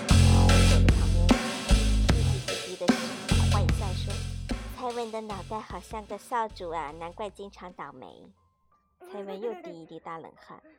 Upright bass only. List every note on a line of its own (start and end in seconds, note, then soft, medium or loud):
0.10 1.26 F1 loud
1.70 2.05 G#1 medium
2.10 2.29 F1 medium
3.31 4.46 F1 medium
4.51 4.69 G#1 medium
5.31 5.49 F1 medium
6.50 6.90 F1 medium
6.90 7.25 F1 medium
7.29 7.65 A#1 medium
7.70 8.46 F2 medium